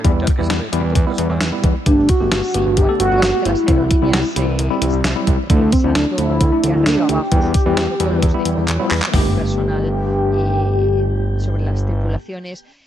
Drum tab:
HH |x-x-x-x-x-x-x-x-|x-x-x-x-x-x-x-x-|x-x-x-x-x-x-x-x-|x-x-x-x-x-x-x-x-|
CP |----------------|----------------|----------------|----------------|
SD |----o-------o---|----o-------o---|----o-------o---|----o-------o---|
FT |----------------|----------------|----------------|----------------|
BD |o-o-----o-----o-|o-o-----o-------|o-o-----------o-|o-o-----o-------|

HH |x-x-x-x-x-x-x-o-|o---------------|----------------|
CP |------------x-xx|----------------|----------------|
SD |----o-----------|----------------|----------------|
FT |----------------|o---------------|----------------|
BD |o-o-----o-------|o---------------|----------------|